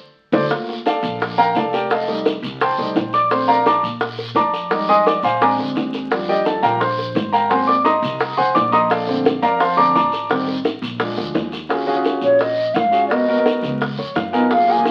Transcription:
0.32 D2 A4 C5 D5, low bongo, long guiro
0.50 A3 A#3 F4, high bongo, long guiro
0.69 high bongo
0.86 A4 D5 F5 A5, high bongo, short guiro
1.03 A#1, short guiro
1.20 high bongo, long guiro
1.38 A#4 F5 G5 A#5, high bongo
1.55 F1 A4 D5 F5 A5, high bongo, low bongo, short guiro
1.73 G4 A#4 D5 G5, high bongo, short guiro
1.90 A4 D#5 F5 A5, high bongo, long guiro
2.08 G3 A3 D#4, high bongo
2.25 high bongo, short guiro
2.42 C2, short guiro
2.61 C5 G5 A5 C6, high bongo, long guiro
2.78 C2 G3 A3 D#4, high bongo
2.95 A#1, high bongo, low bongo, short guiro
3.13 D5 D6, high bongo, short guiro
3.30 A3 C4 D4 C5 C6, high bongo, long guiro
3.48 A#4 D5 F5 A#5, high bongo
3.66 D5 A5 A#5 D6, high bongo, short guiro
3.83 A#2, short guiro
4.01 high bongo, long guiro
4.18 high bongo
4.35 F2 D5 A5 A#5 D6, high bongo, low bongo, short guiro
4.53 high bongo, short guiro
4.70 G3 G#3 D#4, high bongo, long guiro
4.89 D#5 G#5 C6 D#6, high bongo
5.06 D5 D6, high bongo, short guiro
5.23 A#1 C5 F5 G#5 C6, short guiro
5.41 G#3 C4 D4 D5 G#5 A#5 D6, high bongo, long guiro
5.57 D2, high bongo
5.75 D#2, high bongo, low bongo, short guiro
5.93 high bongo, short guiro
6.11 F3 G3 D4, high bongo, long guiro
6.29 G4 D5 D#5 G5, high bongo
6.45 A4 A5, high bongo, short guiro
6.62 A#1 F3 G3 D4 A#4 F5 G5 A#5, short guiro
6.80 C5 C6, high bongo, long guiro
6.99 high bongo
7.15 G#1, high bongo, low bongo, short guiro
7.33 A#4 F5 G5 A#5, high bongo, short guiro
7.49 F#3 A#3 C4 C5 F#5 G#5 C6, high bongo, long guiro
7.67 D5 D6, high bongo
7.85 D#5 A#5 C6 D#6, high bongo, short guiro
8.02 C2, short guiro
8.20 high bongo, long guiro
8.37 C2 C5 F#5 G#5 C6, high bongo
8.55 A#1 D5 D6, high bongo, low bongo, short guiro
8.72 D#5 A#5 C6 D#6, high bongo, short guiro
8.90 A4 D5 F5 A5, high bongo, long guiro
9.07 D3 A3 C4, high bongo
9.25 high bongo, short guiro
9.42 F2 A#4 D5 F5 A#5, short guiro
9.60 C5 F5 A5 C6, high bongo, long guiro
9.77 D3 A3 C4 D5 A5 A#5 D6, high bongo
9.95 A1 D5 A5 A#5 D6, high bongo, low bongo, short guiro
10.12 high bongo, short guiro
10.29 D#3 G3 C4, high bongo, long guiro
10.48 high bongo
10.65 high bongo, short guiro
10.82 A#1, short guiro
10.99 F3 G#3 D4, high bongo, long guiro
11.18 D2, high bongo
11.34 D#2, high bongo, low bongo, short guiro
11.52 high bongo, short guiro
11.69 C#4 F4 F#4 G#4, high bongo, long guiro
11.86 C#4 F4 F#4 G#4
11.95 C#4 F4 F#4 G#4
12.05 high bongo, short guiro
12.21 A#1 C#5, short guiro
12.39 D#5, high bongo, long guiro
12.74 G#1 F#5, high bongo, low bongo, short guiro
12.79 F5
12.91 C#4 F4 F#4 G#4, short guiro
13.07 B3 F#4 A#4 D#5, high bongo, long guiro
13.28 B3 F#4 A#4
13.37 B3 F#4 A#4
13.46 high bongo, short guiro
13.62 C#2, high bongo, short guiro
13.81 high bongo, long guiro
13.98 F2 C#5, high bongo
14.15 F#2 F5, high bongo, low bongo, short guiro
14.33 B3 D#4 F4 A#4 G#5, high bongo, short guiro
14.50 A#3 F4 G#4 F5, high bongo, long guiro
14.68 A#3 F4 G#4 G#5
14.77 F3 A#3 G#4
14.85 high bongo, short guiro

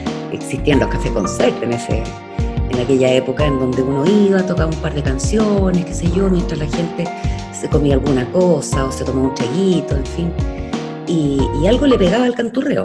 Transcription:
Already playing: D#3 A#3 C#4 F#4 D#5 F5
0.05 D#3, snare, closed hi-hat
0.40 C#4, closed hi-hat
0.58 F#1
0.72 G1 F3 G3 D4 G4 A#4 A#5, kick, closed hi-hat
1.06 A#3, closed hi-hat
1.24 F1 D5 D6
1.39 G4, snare, closed hi-hat
1.72 F5, closed hi-hat
1.91 G1, kick, closed hi-hat
2.05 closed hi-hat
2.39 A#3, kick, closed hi-hat
2.57 G1, kick
2.73 F3, snare, closed hi-hat
3.05 A#3, closed hi-hat
3.39 D#2 D#3 A#3 C#4 F#4 C5 C6, kick, closed hi-hat
3.73 C#4, closed hi-hat
3.92 A#4 A#5
4.06 F#4, snare, closed hi-hat
4.39 D#5, closed hi-hat
4.57 C#2, kick, closed hi-hat
4.72 closed hi-hat
5.05 C#4, kick, closed hi-hat
5.24 D#2, kick, closed hi-hat
5.39 D#3, snare, closed hi-hat
5.58 kick
5.73 C#4, closed hi-hat
5.91 F#1
6.05 G1 F3 G3 D4 F4 A4 A#4, kick, closed hi-hat
6.39 A#3, closed hi-hat
6.58 F1
6.73 G4, snare, closed hi-hat
7.05 F5, closed hi-hat
7.24 G1, kick, closed hi-hat
7.39 closed hi-hat
7.72 A#3, kick, closed hi-hat
7.91 G1, kick
8.06 F3, snare, closed hi-hat
8.38 A#3, closed hi-hat
8.72 D#2 D#3 A#3 C#4 F#4 C5 F5 C6, kick, closed hi-hat
9.06 C#4, closed hi-hat
9.24 A#4 A#5
9.40 F#4, snare, closed hi-hat
9.72 D#5, closed hi-hat
9.91 C#2, kick, closed hi-hat
10.05 closed hi-hat
10.39 C#4, kick, closed hi-hat
10.58 D#2
10.72 D#3, snare, closed hi-hat
11.06 C#4, closed hi-hat
11.25 F#1
11.39 G1 F3 G3 D4 G4 A#4 A#5, kick, closed hi-hat
11.73 A#3, closed hi-hat
11.91 F1 D5 D6
12.06 G4, snare, closed hi-hat

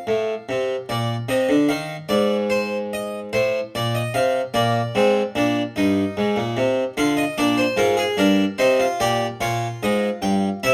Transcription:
Already playing: F5
0.07 A2
0.49 C3
0.89 A#2 D5
1.29 C3 D#5
1.49 D3
1.69 D#3 F5
2.09 G#2 D5
2.50 C5
2.93 D#5
3.33 A2 C5
3.75 A#2 D5
3.95 D#5
4.14 C3 F5
4.54 A#2 A#3 D5
4.95 G#2 C4
5.35 A#2 D4
5.76 G2 D#4
6.17 G#2
6.36 A#2
6.57 C3
6.97 D3 F4 F5
7.17 D#5
7.38 A#2 D4 D5
7.58 C5
7.77 G#2 F4 A#4
7.97 G#4
8.17 G2 D4 A#4
8.58 C3 D#4 C5
8.80 F4
9.00 A#2 G4 D5
9.41 A#2 F4 C#5
9.83 G#2 D#5
10.22 G2 G5
10.63 C3 E4 E5

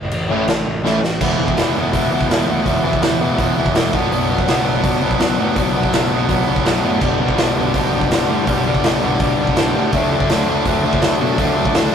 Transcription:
0.11 A1, crash
0.29 A1 A2 E3 A3 C#4 E4
0.48 A1, snare, crash
0.67 A1
0.84 A1 A2 E3 A3 C#4 E4, snare
1.04 A1, snare
1.21 E1 E2 B2 E3 G#3 B3 E4, kick, crash
1.39 E2 B2 E3 G#3 B3 E4
1.48 kick
1.57 E1 E2 B2 E3 G#3 B3 E4, snare, open hi-hat
1.74 E1 E2 B2 E3 G#3 B3 E4
1.92 E1 E2 B2 E3 G#3 B3 E4, kick, open hi-hat
2.10 E1 E2 B2 E3 G#3 B3 E4
2.21 kick
2.28 E1 E2 B2 E3 G#3 B3 E4, snare, open hi-hat
2.47 D2 E2 B2 E3 G#3 B3 E4
2.66 E1 E2 B2 E3 G#3 B3 E4, kick, open hi-hat
2.83 E2 B2 E3 G#3 B3 E4
2.93 kick
3.01 E1 E2 B2 E3 G#3 B3 E4, snare, open hi-hat
3.20 E1 E2 B2 E3 G#3 B3 E4
3.38 E1 E2 B2 E3 G#3 B3 E4, kick, open hi-hat
3.56 E1 E2 B2 E3 G#3 B3 E4
3.66 kick
3.74 E1 E2 B2 E3 G#3 B3 E4, snare, open hi-hat
3.93 B1 B2 F#3 B3 D4, kick
4.11 B1 B2 F#3 B3 D4, open hi-hat
4.30 B2 F#3 B3 D4
4.38 kick
4.47 B1 B2 F#3 B3 D4, snare, open hi-hat
4.65 B1 B2 F#3 B3 D4
4.82 B1 B2 F#3 B3 D4, kick, open hi-hat
5.01 B1 B2 F#3 B3 D4
5.11 kick
5.19 B1 B2 F#3 B3 D4, snare, open hi-hat
5.38 A2 B2 F#3 B3 D4
5.54 B1 B2 F#3 B3 D4, kick, open hi-hat
5.73 B2 F#3 B3 D4
5.83 kick
5.92 B1 B2 F#3 B3 D4, snare, open hi-hat
6.10 B1 B2 F#3 B3 D4
6.28 B1 B2 F#3 B3 D4, kick, open hi-hat
6.47 B1 B2 F#3 B3 D4
6.56 kick
6.65 B1 B2 F#3 B3 D4, snare, open hi-hat
6.83 A2 B2 F#3 B3 D4
7.01 B1 G2 B2 D3 G3 B3 D4, kick, crash
7.20 G2 B2 D3 G3 B3 D4
7.28 kick
7.37 B1 G2 B2 D3 G3 B3 D4, snare, open hi-hat
7.56 B1 G2 B2 D3 G3 B3 D4
7.74 B1 G2 B2 D3 G3 B3 D4, kick, open hi-hat
7.91 B1 G2 B2 D3 G3 B3 D4
8.01 kick
8.09 B1 G2 B2 D3 G3 B3 D4, snare, open hi-hat
8.27 G2 A2 B2 D3 G3 B3 D4
8.46 B1 G2 B2 D3 G3 B3 D4, kick, open hi-hat
8.65 G2 B2 D3 G3 B3 D4
8.75 kick
8.82 B1 G2 B2 D3 G3 B3 D4, snare, open hi-hat
9.01 B1 G2 B2 D3 G3 B3 D4
9.20 B1 G2 B2 D3 G3 B3 D4, kick, open hi-hat
9.39 B1 G2 B2 D3 G3 B3 D4
9.47 kick
9.56 B1 G2 B2 D3 G3 B3 D4, snare, open hi-hat
9.74 G2 A2 B2 D3 G3 B3 D4
9.92 D2 D3 F#3 A3 D4, kick, open hi-hat
10.11 D3 F#3 A3 D4
10.20 kick
10.29 D2 D3 F#3 A3 D4, snare, open hi-hat
10.48 D2 D3 F#3 A3 D4
10.65 D2 D3 F#3 A3 D4, kick, open hi-hat
10.83 D2 D3 F#3 A3 D4
10.93 kick
11.02 D2 D3 F#3 A3 D4, snare, open hi-hat
11.19 B2 D3 F#3 A3 D4
11.38 D2 D3 F#3 A3 D4, kick, open hi-hat
11.55 D3 F#3 A3 D4
11.65 kick
11.74 D2 D3 F#3 A3 D4, snare, open hi-hat

